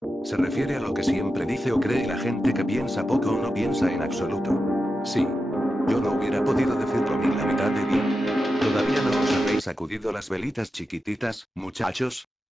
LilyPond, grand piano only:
\new Staff \with { instrumentName = "Grand piano" } { \time 4/4 \key g \phrygian \tempo 4 = 175 <bes d' f' g'>4. <bes d' f' g'>4 <bes d' f' g'>4. | <bes d' f' g'>4. <bes d' f' g'>2~ <bes d' f' g'>8 | <bes d' f' g'>4. <bes d' f' g'>4 <bes d' f' g'>4. | <bes d' f' g'>4. <bes d' f' g'>2~ <bes d' f' g'>8 |
<aes c' ees' g'>4. <aes c' ees' g'>4 <aes c' ees' g'>4. | <aes c' ees' g'>4. <aes c' ees' g'>2~ <aes c' ees' g'>8 | <aes c' ees' g'>4. <aes c' ees' g'>4 <aes c' ees' g'>4. | }